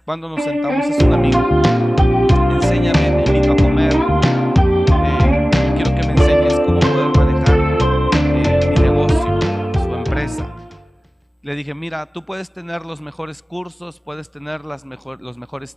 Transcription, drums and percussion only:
1.00 kick, closed hi-hat
1.32 closed hi-hat
1.64 snare, closed hi-hat
1.98 kick, closed hi-hat
2.29 kick, closed hi-hat
2.62 closed hi-hat
2.94 snare, closed hi-hat
3.26 closed hi-hat
3.43 closed hi-hat
3.58 kick, closed hi-hat
3.91 closed hi-hat
4.22 snare, closed hi-hat
4.56 kick, closed hi-hat
4.87 kick, closed hi-hat
5.20 kick, closed hi-hat
5.53 snare, closed hi-hat
5.85 closed hi-hat
6.03 closed hi-hat
6.17 kick, closed hi-hat
6.50 closed hi-hat
6.81 snare, closed hi-hat
7.14 kick, closed hi-hat
7.46 kick, closed hi-hat
7.80 closed hi-hat
8.12 snare, closed hi-hat
8.44 closed hi-hat
8.62 closed hi-hat
8.76 kick, closed hi-hat
9.09 kick, closed hi-hat
9.41 snare, closed hi-hat
9.74 kick, closed hi-hat
10.05 kick, closed hi-hat
10.38 kick, closed hi-hat
10.57 snare
10.71 snare, closed hi-hat
11.04 snare, open hi-hat
11.20 snare, closed hi-hat

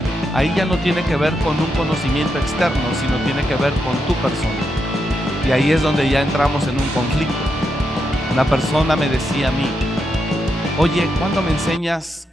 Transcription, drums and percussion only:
0.05 kick, crash
0.23 snare
0.39 kick, crash
0.57 snare
0.73 kick, crash
0.91 snare
1.07 kick, snare
1.25 snare
1.41 kick, ride
1.59 snare
1.75 kick, ride
1.92 snare
2.09 kick, ride
2.26 snare
2.42 kick, ride
2.59 snare
2.75 kick, ride
2.92 snare
3.08 kick, ride
3.26 snare
3.42 kick, ride
3.60 snare
3.76 kick, ride
3.93 snare
4.10 kick, ride
4.27 snare
4.44 kick, ride
4.61 snare
4.77 kick, ride
4.94 snare
5.11 kick, ride
5.27 snare
5.43 kick, ride
5.60 snare
5.78 kick, ride
5.94 snare
6.10 kick, ride
6.28 snare
6.45 kick, ride
6.62 snare
6.79 kick, crash
6.96 snare
7.13 kick, ride
7.30 snare
7.46 kick, ride
7.63 snare
7.80 kick, ride
7.97 snare
8.13 kick, ride
8.31 snare
8.47 kick, ride
8.64 snare
8.81 kick, ride
8.98 snare
9.14 kick, ride
9.31 snare
9.47 kick, ride
9.64 snare
9.81 kick, ride
9.97 snare
10.14 kick, ride
10.31 snare
10.48 kick, ride
10.65 snare
10.82 kick, ride
10.99 snare
11.16 kick, ride
11.33 snare
11.50 kick, ride
11.67 snare

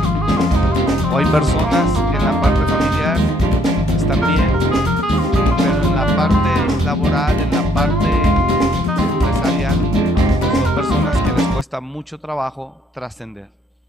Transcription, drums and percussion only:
0.03 closed hi-hat, high conga, shekere
0.16 shekere
0.28 snare, low conga, shekere
0.40 snare, shekere
0.51 kick, closed hi-hat, crash, high conga, shekere
0.63 kick, shekere
0.75 closed hi-hat, high conga, shekere
0.87 snare, closed hi-hat, shekere
0.98 closed hi-hat, shekere
1.10 closed hi-hat, high conga, shekere
1.24 open hi-hat, low conga, shekere
1.35 closed hi-hat, shekere
1.47 kick, closed hi-hat, high conga, shekere
1.59 kick, closed hi-hat, high conga, shekere
1.70 snare, closed hi-hat, shekere
1.83 shekere
1.95 closed hi-hat, high conga, shekere
2.07 shekere
2.19 closed hi-hat, low conga, shekere
2.31 closed hi-hat, shekere
2.43 kick, closed hi-hat, high conga, shekere
2.55 kick, closed hi-hat, shekere
2.68 closed hi-hat, high conga, shekere
2.80 snare, shekere
2.91 snare, closed hi-hat, high conga, shekere
3.04 high conga, shekere
3.15 open hi-hat, high conga, low conga, shekere
3.27 closed hi-hat, shekere
3.40 kick, closed hi-hat, high conga, shekere
3.51 kick, closed hi-hat, high conga, shekere
3.64 snare, closed hi-hat, shekere
3.78 shekere
3.88 closed hi-hat, high conga, shekere
4.00 high conga, shekere
4.12 closed hi-hat, low conga, shekere
4.25 closed hi-hat, shekere
4.36 kick, closed hi-hat, high conga, low conga, shekere
4.48 kick, shekere
4.60 closed hi-hat, high conga, shekere
4.73 snare, closed hi-hat, shekere
4.85 closed hi-hat, high conga, shekere
4.96 closed hi-hat, high conga, shekere
5.09 open hi-hat, high conga, low conga, shekere
5.22 snare, closed hi-hat, shekere
5.32 kick, closed hi-hat, high conga, shekere
5.46 kick, closed hi-hat, high conga, shekere
5.58 snare, closed hi-hat, low conga, shekere
5.71 snare, shekere
5.83 closed hi-hat, high conga, shekere
5.96 shekere
6.08 closed hi-hat, low conga, shekere
6.19 closed hi-hat, shekere
6.31 kick, closed hi-hat, high conga, low conga, shekere
6.44 closed hi-hat, shekere
6.55 closed hi-hat, high conga, shekere
6.68 snare, shekere
6.79 closed hi-hat, high conga, shekere
6.92 high conga, shekere
7.04 closed hi-hat, high conga, low conga, shekere
7.17 closed hi-hat, shekere
7.27 kick, closed hi-hat, high conga, shekere
7.38 closed hi-hat, high conga, shekere
7.52 snare, closed hi-hat, shekere
7.65 shekere
7.76 closed hi-hat, high conga, shekere
7.89 shekere
8.00 closed hi-hat, low conga, shekere
8.12 kick, closed hi-hat, shekere
8.24 kick, closed hi-hat, high conga, shekere
8.36 kick, shekere
8.49 snare, closed hi-hat, high conga, shekere
8.60 snare, closed hi-hat, shekere
8.73 snare, closed hi-hat, high conga, shekere
8.84 closed hi-hat, high conga, shekere
8.96 snare, open hi-hat, low conga, shekere
9.09 closed hi-hat, shekere
9.20 kick, closed hi-hat, high conga, shekere
9.33 kick, closed hi-hat, high conga, shekere
9.44 snare, closed hi-hat, shekere
9.58 snare, shekere
9.69 snare, closed hi-hat, high conga, shekere
9.83 high conga, shekere
9.93 closed hi-hat, low conga, shekere
10.06 closed hi-hat, shekere
10.17 kick, snare, closed hi-hat, high conga, shekere
10.29 kick, snare, closed hi-hat, shekere
10.41 closed hi-hat, high conga, shekere
10.53 snare, shekere
10.65 closed hi-hat, high conga, shekere
10.77 high conga, shekere
10.89 open hi-hat, low conga, shekere
11.01 closed hi-hat, shekere
11.13 kick, closed hi-hat, high conga, shekere
11.25 kick, closed hi-hat, high conga, shekere
11.37 snare, closed hi-hat, shekere
11.50 snare, shekere

